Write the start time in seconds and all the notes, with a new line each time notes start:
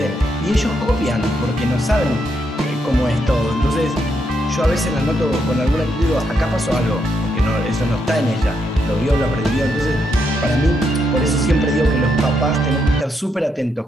Already playing: D3 A3 D4 F4 D5
0.20 D2 A3 D4 F4 A4, kick, open hi-hat
0.51 D3 F5, open hi-hat
0.55 D2 A3 D4 F4, kick
0.89 D2 F4, kick, open hi-hat
1.21 D2 D3 A3 D4, snare, open hi-hat
1.26 F4
1.41 snare
1.57 D2 G4, open hi-hat
1.90 D2 D3 A3 D4 F4 G4 E5, kick, open hi-hat
2.24 D2 A3 D4, open hi-hat
2.58 D3 A3 D4 F4 D5, snare, open hi-hat
2.92 D2 A3 D4 F4 A4, kick, open hi-hat
3.27 D2 D3 A3 D4 F4 C5, kick, open hi-hat
3.60 D2 F4, kick, open hi-hat
3.95 C2 D3 A3 D4 F4 D5, snare, open hi-hat
4.29 D2 G4 C5, open hi-hat
4.63 A1 A2 E3 A3 C#4 G4 C#5, kick, open hi-hat
4.67 E4
4.96 A1 E3 A3 E5, open hi-hat
5.31 D2 A2 E3 A3 C#4 E4, snare, open hi-hat
5.66 A1 A3 C#4 E4 A4 C#5, kick, open hi-hat
6.01 A1 A2 E3 A3 C#4 E4, kick, open hi-hat
6.36 A1 G4, kick, open hi-hat
6.69 A1 A2 E3 A3 C#4 E4, snare, open hi-hat
7.03 A1 A4, open hi-hat
7.38 A1 A2 E3 A3 C#4 E4 G4, kick, open hi-hat
7.72 A1 E3 A3, open hi-hat
8.05 A2 E3 A3 C#4, snare, open hi-hat
8.09 E4
8.41 A1 A3 C#4 E4 A4, kick, open hi-hat
8.74 A1 A2 E3 A3 C#4 E4, kick, open hi-hat
9.10 A1 G4, kick, open hi-hat
9.42 G1 A2 E3 A3 C#4 A5, snare, open hi-hat
9.48 E4
9.63 snare
9.78 A1 A4, open hi-hat
10.13 D2 D3 A3 D4 F4 G4 G5, kick, crash
10.30 tambourine
10.46 D2 A3 D4, tambourine
10.65 kick
10.81 D2 D3 A3 D4 F5, snare, tambourine, crash
11.15 C2 A4, tambourine
11.34 tambourine
11.50 D2 A5, kick, crash
11.68 tambourine
11.85 D2 A3 D4 F4, kick, tambourine
12.04 tambourine
12.17 D2 D3 A3 D4 F5, snare, tambourine, crash
12.38 tambourine
12.51 D2 D4 G4 G5, tambourine
12.56 A3
12.71 tambourine
12.86 D2 D3 A3 D4 G4 F5, kick, crash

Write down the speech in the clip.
Y ellos copian porque no saben cómo es todo. Entonces, yo a veces las noto con alguna actitud y digo, acá pasó algo, porque no, eso no está en ella, lo vio, lo aprendió. Entonces, para mí, por eso siempre digo que los papás tenemos que estar súper atentos